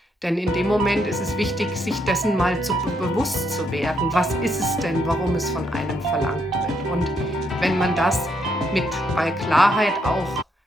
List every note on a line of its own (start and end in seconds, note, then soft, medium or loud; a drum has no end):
0.47 0.77 C2 medium
0.47 0.76 C3 medium
0.47 0.95 E3 medium
0.47 0.65 B3 medium
0.47 0.80 C4 medium
0.47 1.10 E4 medium
0.47 0.60 B4 loud
0.47 kick medium
0.47 closed hi-hat medium
0.47 high conga medium
0.47 low conga medium
0.47 low agogo medium
0.47 shekere medium
0.56 shekere soft
0.64 1.59 B3 medium
0.64 0.77 B4 medium
0.64 closed hi-hat soft
0.80 0.98 C2 medium
0.80 1.27 C4 medium
0.80 0.93 B5 medium
0.80 closed hi-hat soft
0.80 low conga medium
0.80 low agogo medium
0.88 shekere medium
0.95 1.26 G2 medium
0.95 1.24 E3 medium
0.95 1.09 C5 medium
0.95 snare loud
0.95 closed hi-hat medium
0.95 high conga medium
0.95 shekere soft
1.11 2.07 E4 soft
1.11 1.25 B4 medium
1.11 closed hi-hat soft
1.11 low conga medium
1.11 low agogo medium
1.11 shekere soft
1.20 low conga soft
1.27 1.42 G2 medium
1.27 1.74 C4 medium
1.27 1.41 B4 medium
1.27 kick medium
1.27 closed hi-hat soft
1.27 low agogo medium
1.27 shekere medium
1.42 1.88 G2 medium
1.42 1.72 C3 medium
1.42 1.57 B4 medium
1.42 kick medium
1.42 closed hi-hat medium
1.42 high conga medium
1.42 low conga medium
1.59 2.42 B3 medium
1.59 1.73 B4 medium
1.59 closed hi-hat soft
1.59 low agogo medium
1.67 low conga soft
1.67 shekere medium
1.75 2.23 C4 medium
1.75 closed hi-hat medium
1.75 low conga medium
1.91 2.26 C2 medium
1.91 2.20 E3 medium
1.91 snare medium
1.91 closed hi-hat medium
1.91 high conga medium
1.91 low agogo medium
2.07 2.21 B5 medium
2.07 muted clean electric guitar stroke medium
2.07 closed hi-hat soft
2.07 low conga medium
2.07 shekere medium
2.16 low conga soft
2.22 2.38 C3 medium
2.22 2.38 C4 medium
2.22 2.36 E5 medium
2.22 closed hi-hat soft
2.22 low agogo medium
2.32 low conga soft
2.38 2.69 C2 medium
2.38 2.68 C3 medium
2.38 2.52 B4 medium
2.38 kick medium
2.38 closed hi-hat medium
2.38 high conga medium
2.38 low conga medium
2.38 low agogo medium
2.38 shekere medium
2.48 shekere soft
2.54 3.51 B3 medium
2.54 2.67 B4 medium
2.54 closed hi-hat soft
2.70 2.88 C2 medium
2.70 3.18 C4 medium
2.70 2.83 B5 medium
2.70 closed hi-hat soft
2.70 low conga medium
2.70 low agogo medium
2.79 shekere medium
2.87 3.16 G2 medium
2.87 3.16 E3 medium
2.87 3.00 C5 medium
2.87 snare medium
2.87 closed hi-hat medium
2.87 high conga medium
2.87 shekere soft
3.02 3.99 E4 medium
3.02 3.15 B4 medium
3.02 closed hi-hat soft
3.02 low conga medium
3.02 low agogo medium
3.02 shekere soft
3.12 low conga soft
3.18 3.34 G2 medium
3.18 3.66 C4 medium
3.18 muted clean electric guitar stroke medium
3.18 kick medium
3.18 snare soft
3.18 closed hi-hat soft
3.18 low agogo medium
3.18 shekere medium
3.34 3.79 G2 medium
3.34 3.64 C3 medium
3.34 3.47 B4 medium
3.34 kick medium
3.34 closed hi-hat medium
3.34 high conga medium
3.34 low conga medium
3.50 4.32 B3 medium
3.50 3.63 B4 medium
3.50 closed hi-hat soft
3.50 low agogo medium
3.58 low conga soft
3.58 shekere medium
3.68 4.15 C4 medium
3.68 closed hi-hat medium
3.68 low conga medium
3.83 4.16 C2 medium
3.83 4.12 E3 medium
3.83 snare medium
3.83 closed hi-hat medium
3.83 high conga medium
3.83 low agogo medium
3.98 4.34 G4 medium
3.98 4.11 B5 medium
3.98 closed hi-hat soft
3.98 low conga medium
3.98 shekere medium
4.08 low conga soft
4.14 4.30 A1 medium
4.14 4.30 C4 medium
4.14 4.27 E5 medium
4.14 closed hi-hat medium
4.14 low agogo medium
4.23 low conga soft
4.30 4.60 G1 loud
4.30 4.60 G2 medium
4.30 4.78 D3 medium
4.30 4.49 B3 medium
4.30 4.65 D4 medium
4.30 4.43 G4 medium
4.30 kick medium
4.30 closed hi-hat medium
4.30 high conga medium
4.30 low conga medium
4.30 low agogo medium
4.30 shekere medium
4.34 4.97 F4 medium
4.38 shekere soft
4.45 5.44 B3 medium
4.45 4.59 G4 medium
4.45 closed hi-hat soft
4.62 4.80 G1 medium
4.62 5.13 D4 medium
4.62 4.75 G5 medium
4.62 closed hi-hat soft
4.62 low conga medium
4.62 low agogo medium
4.71 shekere medium
4.78 5.08 D2 medium
4.78 5.07 D3 medium
4.78 4.91 B4 medium
4.78 snare medium
4.78 closed hi-hat medium
4.78 high conga medium
4.78 shekere soft
4.94 5.91 E4 medium
4.94 5.07 G4 medium
4.94 closed hi-hat soft
4.94 low conga medium
4.94 low agogo medium
4.94 shekere soft
5.05 low conga soft
5.10 5.25 D2 loud
5.10 5.60 D4 medium
5.10 5.24 G4 medium
5.10 kick medium
5.10 closed hi-hat soft
5.10 low agogo medium
5.10 shekere medium
5.27 5.70 D2 medium
5.27 5.55 G2 medium
5.27 5.39 G4 medium
5.27 kick medium
5.27 closed hi-hat medium
5.27 high conga medium
5.27 low conga medium
5.42 6.39 B3 medium
5.42 5.55 G4 medium
5.42 closed hi-hat soft
5.42 low agogo medium
5.50 low conga soft
5.50 shekere medium
5.58 6.07 D4 medium
5.58 closed hi-hat soft
5.58 low conga medium
5.74 6.07 G1 medium
5.74 6.03 D3 medium
5.74 snare medium
5.74 closed hi-hat medium
5.74 high conga medium
5.74 low agogo medium
5.89 6.20 F4 medium
5.89 muted clean electric guitar stroke medium
5.89 closed hi-hat soft
5.89 low conga medium
5.89 shekere medium
6.00 low conga soft
6.05 6.20 G2 medium
6.05 6.21 D4 medium
6.05 6.18 F5 medium
6.05 closed hi-hat soft
6.05 low agogo medium
6.14 low conga soft
6.20 6.51 G1 loud
6.20 6.34 G4 medium
6.20 kick medium
6.20 closed hi-hat medium
6.20 high conga loud
6.20 low conga medium
6.20 low agogo medium
6.20 shekere medium
6.24 6.52 G2 medium
6.30 low conga soft
6.30 shekere soft
6.36 7.34 B3 medium
6.36 6.49 G4 medium
6.36 closed hi-hat soft
6.36 low conga soft
6.52 6.71 G1 medium
6.52 7.03 D4 medium
6.52 6.66 G5 medium
6.52 closed hi-hat medium
6.52 low conga medium
6.52 low agogo medium
6.61 low conga soft
6.61 shekere medium
6.68 6.99 D2 medium
6.68 6.99 D3 medium
6.68 6.82 B4 medium
6.68 snare medium
6.68 closed hi-hat medium
6.68 high conga medium
6.68 shekere soft
6.77 low conga soft
6.77 shekere soft
6.85 7.82 E4 medium
6.85 6.98 G4 medium
6.85 closed hi-hat medium
6.85 low agogo medium
7.01 7.16 D2 medium
7.01 7.51 D4 medium
7.01 7.14 G4 medium
7.01 kick medium
7.01 closed hi-hat soft
7.01 low agogo medium
7.01 shekere medium
7.09 low conga soft
7.09 shekere soft
7.16 7.61 D2 medium
7.16 7.47 G2 medium
7.16 7.30 G4 medium
7.16 kick medium
7.16 closed hi-hat medium
7.16 shekere soft
7.21 high conga medium
7.21 low conga loud
7.26 shekere soft
7.32 7.46 G4 medium
7.32 closed hi-hat soft
7.32 low agogo medium
7.37 8.13 B3 medium
7.42 shekere medium
7.49 7.97 D4 medium
7.49 7.64 E4 medium
7.49 7.65 G4 medium
7.49 closed hi-hat medium
7.49 low conga medium
7.57 shekere soft
7.65 8.00 G1 medium
7.65 7.96 D3 medium
7.65 7.80 F4 medium
7.65 7.82 A4 medium
7.65 snare medium
7.65 closed hi-hat medium
7.65 high conga medium
7.65 low conga soft
7.65 low agogo medium
7.80 7.95 E4 medium
7.80 8.12 F4 medium
7.80 7.96 G4 medium
7.80 7.94 G5 medium
7.80 closed hi-hat soft
7.80 low conga medium
7.80 shekere medium
7.92 low conga soft
7.96 8.13 G2 medium
7.96 8.12 D4 medium
7.96 8.27 G4 medium
7.96 8.26 B4 medium
7.96 8.10 F5 medium
7.96 closed hi-hat soft
7.96 low conga soft
7.96 low agogo medium
7.96 shekere soft
8.12 8.43 C2 medium
8.12 8.42 C3 medium
8.12 8.26 C5 medium
8.12 kick medium
8.12 closed hi-hat medium
8.12 high conga medium
8.12 low conga medium
8.12 low agogo medium
8.12 shekere medium
8.27 8.92 C4 medium
8.27 8.43 B4 medium
8.27 8.42 C5 medium
8.27 8.42 D5 medium
8.27 closed hi-hat soft
8.27 shekere soft
8.37 low conga soft
8.37 shekere soft
8.43 8.60 G2 medium
8.43 9.41 E4 medium
8.43 8.89 A4 medium
8.43 8.89 C5 medium
8.43 8.58 C6 medium
8.43 closed hi-hat soft
8.43 low conga medium
8.47 low agogo medium
8.60 8.90 C2 medium
8.60 8.89 E3 medium
8.60 8.74 E5 medium
8.60 snare medium
8.60 closed hi-hat medium
8.60 high conga medium
8.60 shekere medium
8.77 8.90 C5 medium
8.77 closed hi-hat soft
8.77 low conga medium
8.77 low agogo medium
8.87 shekere soft
8.92 9.08 C2 medium
8.92 9.25 C4 medium
8.92 9.23 G4 medium
8.92 9.22 B4 medium
8.92 9.05 C5 medium
8.92 closed hi-hat soft
8.92 low conga soft
8.92 low agogo medium
9.08 9.57 G2 medium
9.08 9.37 C3 medium
9.08 9.21 C5 medium
9.08 kick medium
9.08 closed hi-hat medium
9.08 high conga medium
9.08 low conga medium
9.08 shekere medium
9.18 shekere soft
9.22 9.88 C4 soft
9.22 9.36 C5 medium
9.22 closed hi-hat soft
9.26 low agogo medium
9.39 10.38 E4 medium
9.39 9.71 F4 medium
9.39 9.71 A4 medium
9.39 closed hi-hat medium
9.39 low conga medium
9.57 9.72 C3 medium
9.57 9.86 E3 medium
9.57 snare medium
9.57 closed hi-hat medium
9.57 high conga medium
9.57 low conga soft
9.57 low agogo medium
9.57 shekere medium
9.71 9.87 E4 medium
9.71 9.89 G4 medium
9.71 9.85 C6 medium
9.71 closed hi-hat soft
9.71 low conga medium
9.81 shekere soft
9.87 10.03 C4 medium
9.87 9.95 G4 medium
9.87 9.93 B4 medium
9.87 10.01 B5 medium
9.87 closed hi-hat soft
9.87 low conga soft
9.87 low agogo medium
9.98 low conga soft
10.04 10.34 C2 medium
10.04 10.34 C3 medium
10.04 10.34 G4 medium
10.04 10.35 B4 medium
10.04 10.17 C5 medium
10.04 kick medium
10.04 closed hi-hat medium
10.04 high conga medium
10.04 low conga medium
10.04 low agogo medium
10.04 shekere medium
10.20 10.43 C4 medium
10.20 closed hi-hat soft
10.29 low conga soft
10.29 shekere soft
10.36 10.43 G2 medium
10.36 10.43 E4 medium
10.36 10.43 G4 medium
10.36 10.43 C6 medium
10.36 closed hi-hat soft
10.36 low conga medium
10.36 low agogo medium